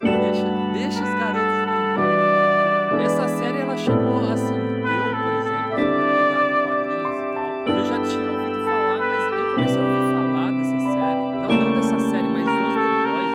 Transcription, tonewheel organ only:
0, 0, Header, 1, 2, 480
1, 0, Start_track
1, 0, Key_signature, 1, "major"
1, 0, Tempo, 634921
1, 39, Time_signature, 6, 3, 24, 8
1, 10084, End_track
2, 0, Start_track
2, 0, Title_t, "Tonewheel organ"
2, 0, Program_c, 0, 16
2, 40, Note_on_c, 0, 78, 47
2, 40, Note_on_c, 0, 83, 54
2, 45, Note_on_c, 0, 55, 50
2, 49, Note_on_c, 0, 81, 46
2, 1468, Note_off_c, 0, 78, 0
2, 1469, Note_off_c, 0, 83, 0
2, 1473, Note_off_c, 0, 81, 0
2, 1485, Note_on_c, 0, 76, 50
2, 1485, Note_on_c, 0, 78, 47
2, 1490, Note_on_c, 0, 86, 60
2, 2185, Note_off_c, 0, 55, 0
2, 2198, Note_off_c, 0, 78, 0
2, 2223, Note_on_c, 0, 68, 48
2, 2226, Note_on_c, 0, 83, 43
2, 2911, Note_off_c, 0, 76, 0
2, 2914, Note_off_c, 0, 86, 0
2, 2919, Note_on_c, 0, 79, 49
2, 2927, Note_off_c, 0, 68, 0
2, 2929, Note_on_c, 0, 69, 50
2, 4348, Note_off_c, 0, 79, 0
2, 4353, Note_off_c, 0, 69, 0
2, 4355, Note_off_c, 0, 83, 0
2, 4365, Note_on_c, 0, 76, 47
2, 4366, Note_on_c, 0, 67, 53
2, 4371, Note_on_c, 0, 86, 59
2, 5791, Note_off_c, 0, 67, 0
2, 5791, Note_off_c, 0, 76, 0
2, 5794, Note_off_c, 0, 86, 0
2, 5795, Note_on_c, 0, 69, 49
2, 5797, Note_on_c, 0, 79, 45
2, 5798, Note_on_c, 0, 83, 48
2, 5803, Note_on_c, 0, 88, 56
2, 7224, Note_off_c, 0, 69, 0
2, 7226, Note_off_c, 0, 79, 0
2, 7226, Note_off_c, 0, 83, 0
2, 7229, Note_off_c, 0, 88, 0
2, 7241, Note_on_c, 0, 76, 50
2, 7242, Note_on_c, 0, 60, 54
2, 7244, Note_on_c, 0, 83, 50
2, 7248, Note_on_c, 0, 86, 54
2, 8666, Note_off_c, 0, 76, 0
2, 8667, Note_off_c, 0, 60, 0
2, 8668, Note_off_c, 0, 83, 0
2, 8670, Note_off_c, 0, 86, 0
2, 8691, Note_on_c, 0, 67, 47
2, 8692, Note_on_c, 0, 61, 57
2, 8692, Note_on_c, 0, 81, 47
2, 8692, Note_on_c, 0, 85, 60
2, 8695, Note_on_c, 0, 79, 48
2, 10084, Note_off_c, 0, 61, 0
2, 10084, Note_off_c, 0, 67, 0
2, 10084, Note_off_c, 0, 79, 0
2, 10084, Note_off_c, 0, 81, 0
2, 10084, Note_off_c, 0, 85, 0
2, 10084, End_track
0, 0, End_of_file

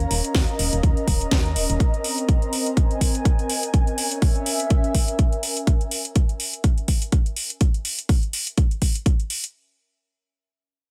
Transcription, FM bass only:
0, 0, Header, 1, 2, 480
1, 0, Start_track
1, 0, Tempo, 483871
1, 1787, Time_signature, 4, 2, 24, 8
1, 10816, End_track
2, 0, Start_track
2, 0, Title_t, "FM bass"
2, 0, Program_c, 0, 39
2, 107, Note_on_c, 0, 27, 99
2, 213, Note_off_c, 0, 27, 0
2, 347, Note_on_c, 0, 39, 93
2, 453, Note_off_c, 0, 39, 0
2, 587, Note_on_c, 0, 27, 93
2, 693, Note_off_c, 0, 27, 0
2, 723, Note_on_c, 0, 27, 86
2, 805, Note_off_c, 0, 27, 0
2, 827, Note_on_c, 0, 39, 82
2, 933, Note_off_c, 0, 39, 0
2, 1067, Note_on_c, 0, 27, 88
2, 1262, Note_off_c, 0, 27, 0
2, 1307, Note_on_c, 0, 39, 85
2, 1546, Note_on_c, 0, 27, 97
2, 1561, Note_off_c, 0, 39, 0
2, 1653, Note_off_c, 0, 27, 0
2, 1683, Note_on_c, 0, 27, 89
2, 1764, Note_off_c, 0, 27, 0
2, 10816, End_track
0, 0, End_of_file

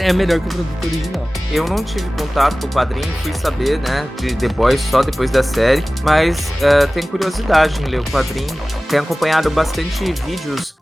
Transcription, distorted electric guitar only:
0, 0, Header, 1, 2, 480
1, 0, Start_track
1, 0, Key_signature, 0, "minor"
1, 0, Tempo, 419580
1, 1548, Time_signature, 4, 2, 24, 8
1, 12169, End_track
2, 0, Start_track
2, 0, Title_t, "Distorted electric guitar"
2, 0, Program_c, 0, 30
2, 947, Note_on_c, 0, 69, 92
2, 952, Note_on_c, 0, 64, 78
2, 958, Note_on_c, 0, 57, 76
2, 1072, Note_off_c, 0, 69, 0
2, 1073, Note_off_c, 0, 57, 0
2, 1073, Note_off_c, 0, 64, 0
2, 1545, Note_on_c, 0, 57, 95
2, 1549, Note_on_c, 0, 64, 79
2, 1554, Note_on_c, 0, 69, 89
2, 1748, Note_off_c, 0, 57, 0
2, 1748, Note_off_c, 0, 64, 0
2, 1748, Note_off_c, 0, 69, 0
2, 3466, Note_on_c, 0, 57, 96
2, 3470, Note_on_c, 0, 64, 84
2, 3474, Note_on_c, 0, 69, 99
2, 3668, Note_off_c, 0, 64, 0
2, 3669, Note_off_c, 0, 57, 0
2, 3669, Note_off_c, 0, 69, 0
2, 5385, Note_on_c, 0, 57, 90
2, 5390, Note_on_c, 0, 64, 85
2, 5395, Note_on_c, 0, 69, 92
2, 5588, Note_off_c, 0, 64, 0
2, 5589, Note_off_c, 0, 57, 0
2, 5589, Note_off_c, 0, 69, 0
2, 7305, Note_on_c, 0, 57, 99
2, 7310, Note_on_c, 0, 64, 80
2, 7316, Note_on_c, 0, 69, 99
2, 7508, Note_off_c, 0, 57, 0
2, 7508, Note_off_c, 0, 64, 0
2, 7508, Note_off_c, 0, 69, 0
2, 9225, Note_on_c, 0, 57, 96
2, 9230, Note_on_c, 0, 64, 82
2, 9236, Note_on_c, 0, 69, 84
2, 9428, Note_off_c, 0, 57, 0
2, 9428, Note_off_c, 0, 64, 0
2, 9428, Note_off_c, 0, 69, 0
2, 11144, Note_on_c, 0, 57, 96
2, 11150, Note_on_c, 0, 64, 82
2, 11155, Note_on_c, 0, 69, 88
2, 11348, Note_off_c, 0, 57, 0
2, 11348, Note_off_c, 0, 64, 0
2, 11348, Note_off_c, 0, 69, 0
2, 12169, End_track
0, 0, End_of_file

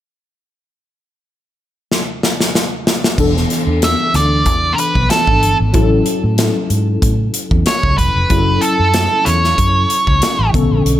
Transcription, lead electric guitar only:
0, 0, Header, 1, 2, 480
1, 0, Start_track
1, 0, Tempo, 640342
1, 466, Time_signature, 4, 2, 24, 8
1, 8243, End_track
2, 0, Start_track
2, 0, Title_t, "Lead electric guitar"
2, 0, Program_c, 0, 29
2, 2880, Note_on_c, 0, 76, 89
2, 3115, Note_off_c, 0, 76, 0
2, 3118, Note_on_c, 0, 74, 79
2, 3544, Note_on_c, 0, 70, 52
2, 3556, Note_off_c, 0, 74, 0
2, 3589, Note_off_c, 0, 70, 0
2, 3595, Note_on_c, 0, 71, 72
2, 3826, Note_off_c, 0, 71, 0
2, 3829, Note_on_c, 0, 69, 67
2, 4171, Note_off_c, 0, 69, 0
2, 5748, Note_on_c, 0, 73, 97
2, 5977, Note_off_c, 0, 73, 0
2, 5980, Note_on_c, 0, 71, 88
2, 6459, Note_on_c, 0, 69, 79
2, 6476, Note_off_c, 0, 71, 0
2, 6934, Note_on_c, 0, 73, 78
2, 6955, Note_off_c, 0, 69, 0
2, 7868, Note_off_c, 0, 73, 0
2, 8243, End_track
0, 0, End_of_file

